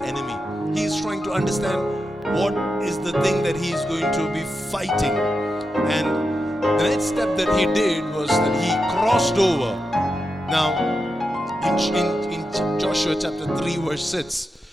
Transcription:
0.00 0.42 G#1 medium
0.00 0.43 G#2 medium
0.00 0.48 G#3 soft
0.00 1.07 F4 medium
0.00 0.48 C#5 soft
0.00 0.24 G#5 soft
0.14 0.39 C#6 soft
0.29 0.45 G#5 soft
0.45 1.35 G#2 medium
0.60 0.85 D#3 soft
0.76 1.01 D#5 soft
0.91 1.16 G#5 soft
1.07 1.32 C6 soft
1.22 1.37 D#6 soft
1.37 2.24 C#1 soft
1.37 2.24 C#2 medium
1.37 2.23 F3 soft
1.37 2.23 G#3 soft
1.37 1.64 F4 soft
1.64 2.22 F4 medium
1.64 2.22 G#4 soft
1.64 2.26 C#5 medium
2.25 3.13 C1 soft
2.25 3.13 C2 soft
2.25 3.12 G#3 soft
2.25 2.54 D#4 soft
2.25 2.56 A#4 medium
2.56 3.12 C4 soft
2.56 3.11 D#4 soft
2.56 3.13 G#4 medium
3.14 4.86 C#1 medium
3.14 4.86 C#2 medium
3.14 3.70 F4 medium
3.14 3.69 G#4 medium
3.14 3.73 C#5 medium
3.72 4.02 D#5 medium
4.02 4.86 G#3 soft
4.02 4.87 C#4 soft
4.02 4.86 G#4 medium
4.02 4.86 C#5 medium
4.02 4.89 F5 medium
4.89 5.75 G#1 medium
4.89 5.74 G#2 medium
4.89 5.73 G#3 soft
4.89 5.73 C4 soft
4.89 5.74 D#4 soft
4.89 5.04 F#5 medium
5.03 5.18 F5 medium
5.16 5.72 G#4 medium
5.16 5.72 C5 medium
5.16 5.75 D#5 medium
5.75 6.62 G1 soft
5.75 6.62 G2 soft
5.75 6.60 A#3 soft
5.75 6.03 D#4 medium
5.75 6.03 G4 medium
5.75 6.05 C5 medium
6.04 6.60 D#4 soft
6.04 6.60 G4 soft
6.04 6.63 A#4 medium
6.62 8.26 G#1 medium
6.62 8.26 G#2 medium
6.62 7.15 D#4 medium
6.62 7.15 G#4 medium
6.62 7.18 C5 medium
7.17 7.46 C#5 medium
7.46 8.26 G#3 soft
7.46 8.26 C4 soft
7.46 8.27 D#4 soft
7.46 8.26 G#4 medium
7.46 8.25 C5 medium
7.46 8.29 D#5 medium
8.28 9.11 A1 medium
8.28 9.11 A2 medium
8.28 9.09 F3 soft
8.28 9.10 C4 medium
8.28 9.10 D#4 soft
8.28 8.68 A4 medium
8.28 8.68 C5 medium
8.28 8.70 F5 medium
8.69 8.84 F#5 medium
8.83 8.98 A#5 medium
8.97 9.12 A5 medium
9.10 9.93 A#1 soft
9.10 9.92 A#2 medium
9.10 9.91 F3 soft
9.10 9.91 A#3 soft
9.10 9.90 C#5 medium
9.10 9.90 F5 medium
9.10 9.94 A#5 medium
9.14 9.92 C#4 soft
9.93 11.61 F#1 medium
9.93 11.60 F#2 medium
9.93 10.50 G#5 medium
10.48 10.63 F#5 medium
10.63 10.78 F5 medium
10.76 11.61 F3 soft
10.76 11.61 A#3 soft
10.76 11.61 C#4 soft
10.76 11.18 A#4 medium
10.76 11.18 C#5 medium
10.76 11.20 F#5 medium
11.20 11.35 G#5 medium
11.34 11.49 C6 medium
11.49 11.64 A#5 medium
11.63 12.53 G#1 soft
11.63 12.53 G#2 medium
11.63 12.52 F3 soft
11.63 12.52 G#3 soft
11.63 12.52 C#4 soft
11.63 11.92 C#5 medium
11.63 11.91 F5 medium
11.63 11.93 G#5 medium
11.92 12.51 G#4 medium
11.92 12.51 C#5 soft
11.92 12.54 F5 medium
12.53 13.47 G#1 soft
12.53 13.47 G#2 soft
12.53 13.46 D#3 soft
12.53 13.46 G#3 soft
12.53 12.84 D#4 soft
12.53 12.83 G#4 soft
12.53 12.83 C5 soft
12.53 12.85 D#5 medium
12.84 13.46 D#4 soft
12.84 13.46 G#4 soft
12.84 13.49 C5 medium
13.46 14.32 C#2 soft
13.46 14.32 F3 soft
13.46 14.32 G#3 soft
13.46 14.32 C#4 soft
13.46 14.32 F4 soft
13.46 14.32 G#4 soft
13.46 14.32 C#5 medium

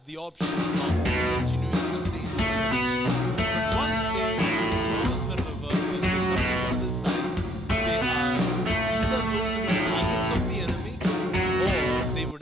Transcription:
0.41 snare medium
0.57 snare medium
0.74 snare medium
0.89 mid tom medium
1.05 1.37 B1 loud
1.05 1.38 B2 medium
1.05 kick loud
1.05 open hi-hat medium
1.38 1.70 B1 medium
1.38 1.66 B2 medium
1.38 open hi-hat medium
1.72 snare loud
1.72 open hi-hat medium
2.05 kick medium
2.05 open hi-hat medium
2.24 snare soft
2.39 2.70 A2 medium
2.39 2.71 A3 loud
2.39 kick loud
2.39 open hi-hat medium
2.72 3.03 B2 medium
2.72 3.04 B3 loud
2.72 open hi-hat medium
3.05 3.37 B1 medium
3.05 3.32 B2 medium
3.05 snare loud
3.05 open hi-hat medium
3.38 4.34 A2 medium
3.38 4.37 A3 loud
3.38 kick medium
3.38 open hi-hat medium
3.72 kick loud
3.72 open hi-hat medium
4.06 open hi-hat medium
4.39 5.01 A1 medium
4.39 5.04 A2 medium
4.39 snare loud
4.39 open hi-hat medium
4.72 kick medium
4.72 open hi-hat soft
4.91 snare soft
5.04 5.36 B1 medium
5.04 5.31 B2 medium
5.04 kick loud
5.04 open hi-hat medium
5.38 muted distorted electric guitar stroke medium
5.38 muted picked electric bass stroke soft
5.38 kick medium
5.38 open hi-hat soft
5.71 muted distorted electric guitar stroke medium
5.71 muted picked electric bass stroke soft
5.71 snare loud
5.71 open hi-hat medium
6.03 6.35 F#2 medium
6.03 6.36 F#3 loud
6.03 kick medium
6.03 open hi-hat medium
6.36 6.69 B1 loud
6.36 6.69 B2 loud
6.36 kick loud
6.36 open hi-hat medium
6.71 7.02 B1 medium
6.71 6.97 B2 medium
6.71 open hi-hat medium
7.04 snare loud
7.04 open hi-hat medium
7.37 kick medium
7.37 open hi-hat medium
7.70 8.01 A2 medium
7.70 8.02 A3 loud
7.70 kick loud
7.70 open hi-hat medium
8.02 8.35 B2 medium
8.02 8.35 B3 loud
8.02 open hi-hat medium
8.35 8.67 B1 medium
8.35 8.63 B2 medium
8.35 snare loud
8.35 open hi-hat medium
8.67 9.65 A2 medium
8.67 9.67 A3 loud
8.67 kick medium
8.67 open hi-hat medium
9.03 kick loud
9.03 open hi-hat medium
9.37 open hi-hat medium
9.68 10.31 A1 medium
9.68 10.34 A2 loud
9.68 snare loud
9.68 open hi-hat medium
10.02 kick medium
10.02 open hi-hat medium
10.35 10.66 B1 medium
10.35 10.62 B2 medium
10.35 kick loud
10.35 open hi-hat medium
10.68 muted distorted electric guitar stroke medium
10.68 muted picked electric bass stroke soft
10.68 kick medium
10.68 open hi-hat medium
11.01 muted distorted electric guitar stroke medium
11.01 muted picked electric bass stroke soft
11.01 snare loud
11.01 open hi-hat medium
11.34 11.66 F#2 medium
11.34 11.67 F#3 medium
11.34 kick medium
11.34 open hi-hat medium
11.67 11.99 B1 loud
11.67 12.00 B2 medium
11.67 kick loud
11.67 open hi-hat medium
12.01 12.32 B1 medium
12.01 12.28 B2 medium
12.01 open hi-hat medium

